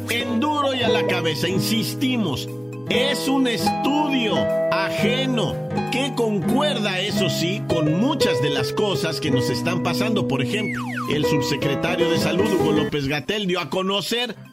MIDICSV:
0, 0, Header, 1, 2, 480
1, 0, Start_track
1, 0, Key_signature, 4, "major"
1, 0, Tempo, 684151
1, 624, Time_signature, 3, 2, 24, 8
1, 2066, Tempo, 711744
1, 3986, Tempo, 696056
1, 5426, Tempo, 728155
1, 6386, Tempo, 761421
1, 8629, End_track
2, 0, Start_track
2, 0, Title_t, "Nylon-string guitar"
2, 0, Program_c, 0, 24
2, 0, Note_on_c, 0, 44, 54
2, 0, Note_on_c, 0, 59, 48
2, 0, Note_on_c, 0, 63, 48
2, 0, Note_on_c, 0, 75, 84
2, 118, Note_off_c, 0, 75, 0
2, 140, Note_on_c, 0, 73, 90
2, 564, Note_off_c, 0, 44, 0
2, 567, Note_on_c, 0, 47, 58
2, 575, Note_off_c, 0, 59, 0
2, 584, Note_off_c, 0, 63, 0
2, 588, Note_on_c, 0, 56, 47
2, 602, Note_off_c, 0, 73, 0
2, 605, Note_on_c, 0, 63, 41
2, 617, Note_on_c, 0, 71, 84
2, 1040, Note_off_c, 0, 47, 0
2, 1048, Note_on_c, 0, 47, 55
2, 1056, Note_off_c, 0, 56, 0
2, 1065, Note_on_c, 0, 56, 53
2, 1075, Note_off_c, 0, 63, 0
2, 1082, Note_off_c, 0, 71, 0
2, 1083, Note_on_c, 0, 63, 47
2, 1093, Note_on_c, 0, 68, 75
2, 1789, Note_off_c, 0, 68, 0
2, 2010, Note_off_c, 0, 47, 0
2, 2011, Note_on_c, 0, 52, 61
2, 2018, Note_off_c, 0, 56, 0
2, 2027, Note_off_c, 0, 63, 0
2, 2029, Note_on_c, 0, 56, 54
2, 2046, Note_on_c, 0, 64, 49
2, 2059, Note_on_c, 0, 71, 104
2, 2492, Note_off_c, 0, 52, 0
2, 2500, Note_on_c, 0, 52, 69
2, 2511, Note_off_c, 0, 56, 0
2, 2519, Note_on_c, 0, 56, 59
2, 2529, Note_off_c, 0, 64, 0
2, 2533, Note_off_c, 0, 71, 0
2, 2537, Note_on_c, 0, 64, 52
2, 2549, Note_on_c, 0, 80, 108
2, 2963, Note_off_c, 0, 52, 0
2, 2971, Note_on_c, 0, 52, 66
2, 2978, Note_off_c, 0, 56, 0
2, 2986, Note_on_c, 0, 56, 49
2, 2993, Note_off_c, 0, 64, 0
2, 3001, Note_on_c, 0, 64, 58
2, 3002, Note_off_c, 0, 80, 0
2, 3018, Note_on_c, 0, 76, 108
2, 3435, Note_off_c, 0, 52, 0
2, 3438, Note_on_c, 0, 51, 70
2, 3452, Note_off_c, 0, 56, 0
2, 3460, Note_on_c, 0, 56, 55
2, 3470, Note_off_c, 0, 64, 0
2, 3474, Note_off_c, 0, 76, 0
2, 3477, Note_on_c, 0, 66, 56
2, 3486, Note_on_c, 0, 72, 91
2, 3917, Note_off_c, 0, 51, 0
2, 3926, Note_on_c, 0, 51, 66
2, 3932, Note_off_c, 0, 56, 0
2, 3940, Note_on_c, 0, 56, 49
2, 3951, Note_off_c, 0, 66, 0
2, 3959, Note_on_c, 0, 66, 57
2, 3962, Note_off_c, 0, 72, 0
2, 3971, Note_on_c, 0, 80, 117
2, 4410, Note_off_c, 0, 51, 0
2, 4418, Note_on_c, 0, 51, 63
2, 4428, Note_off_c, 0, 56, 0
2, 4435, Note_on_c, 0, 56, 60
2, 4438, Note_off_c, 0, 66, 0
2, 4439, Note_off_c, 0, 80, 0
2, 4453, Note_on_c, 0, 66, 49
2, 4464, Note_on_c, 0, 78, 99
2, 4880, Note_off_c, 0, 51, 0
2, 4883, Note_on_c, 0, 49, 66
2, 4893, Note_off_c, 0, 56, 0
2, 4901, Note_on_c, 0, 56, 58
2, 4915, Note_off_c, 0, 66, 0
2, 4918, Note_on_c, 0, 64, 55
2, 4920, Note_off_c, 0, 78, 0
2, 4933, Note_on_c, 0, 76, 97
2, 5285, Note_off_c, 0, 76, 0
2, 5300, Note_on_c, 0, 75, 99
2, 5410, Note_off_c, 0, 75, 0
2, 5413, Note_on_c, 0, 73, 83
2, 5637, Note_off_c, 0, 73, 0
2, 5640, Note_on_c, 0, 71, 82
2, 5879, Note_off_c, 0, 71, 0
2, 5887, Note_on_c, 0, 69, 79
2, 6126, Note_off_c, 0, 69, 0
2, 6129, Note_on_c, 0, 68, 72
2, 6329, Note_off_c, 0, 49, 0
2, 6332, Note_on_c, 0, 47, 56
2, 6342, Note_off_c, 0, 56, 0
2, 6347, Note_on_c, 0, 59, 44
2, 6350, Note_off_c, 0, 64, 0
2, 6365, Note_on_c, 0, 63, 42
2, 6370, Note_off_c, 0, 68, 0
2, 6377, Note_on_c, 0, 71, 81
2, 7561, Note_off_c, 0, 71, 0
2, 7579, Note_off_c, 0, 63, 0
2, 7582, Note_on_c, 0, 71, 92
2, 7587, Note_on_c, 0, 63, 58
2, 7783, Note_off_c, 0, 47, 0
2, 7790, Note_off_c, 0, 59, 0
2, 7815, Note_off_c, 0, 63, 0
2, 7820, Note_off_c, 0, 71, 0
2, 7825, Note_on_c, 0, 73, 80
2, 7829, Note_on_c, 0, 52, 69
2, 7833, Note_on_c, 0, 64, 67
2, 7987, Note_on_c, 0, 59, 68
2, 8058, Note_off_c, 0, 64, 0
2, 8061, Note_off_c, 0, 73, 0
2, 8067, Note_on_c, 0, 71, 94
2, 8076, Note_on_c, 0, 63, 73
2, 8156, Note_on_c, 0, 56, 52
2, 8187, Note_off_c, 0, 63, 0
2, 8191, Note_off_c, 0, 71, 0
2, 8199, Note_on_c, 0, 73, 101
2, 8205, Note_on_c, 0, 64, 76
2, 8307, Note_off_c, 0, 59, 0
2, 8307, Note_off_c, 0, 73, 0
2, 8310, Note_on_c, 0, 71, 106
2, 8311, Note_off_c, 0, 64, 0
2, 8316, Note_on_c, 0, 59, 63
2, 8316, Note_on_c, 0, 63, 83
2, 8425, Note_off_c, 0, 63, 0
2, 8430, Note_off_c, 0, 71, 0
2, 8437, Note_off_c, 0, 59, 0
2, 8438, Note_on_c, 0, 68, 90
2, 8445, Note_on_c, 0, 59, 68
2, 8467, Note_off_c, 0, 56, 0
2, 8475, Note_on_c, 0, 56, 53
2, 8540, Note_off_c, 0, 68, 0
2, 8542, Note_on_c, 0, 69, 115
2, 8548, Note_off_c, 0, 59, 0
2, 8549, Note_on_c, 0, 61, 88
2, 8629, Note_off_c, 0, 52, 0
2, 8629, Note_off_c, 0, 56, 0
2, 8629, Note_off_c, 0, 61, 0
2, 8629, Note_off_c, 0, 69, 0
2, 8629, End_track
0, 0, End_of_file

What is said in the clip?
En duro y a la cabeza, insistimos, es un estudio ajeno que concuerda, eso sí, con muchas de las cosas que nos están pasando. Por ejemplo, el subsecretario de Salud, Hugo López Gatel, dio a conocer